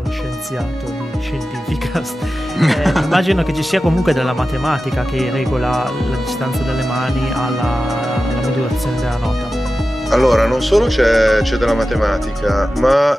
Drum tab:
CC |----------------|----------------|----------------|----------------|
SH |x-xxx-x-x-xx-xx-|x-xxx-x-x-xx-xx-|x-xxx-x-x-xx-xx-|x-xxx-x-x-xx-xx-|
BD |o---o---o---o---|o---o---o---o---|o---o---o---o---|o---o---o---o---|

CC |x---------------|----------------|
SH |x-xxx-xxx-xxx-xx|x-xxx-xxx-xxx-xx|
BD |o---o---o---o---|o---o---o---o---|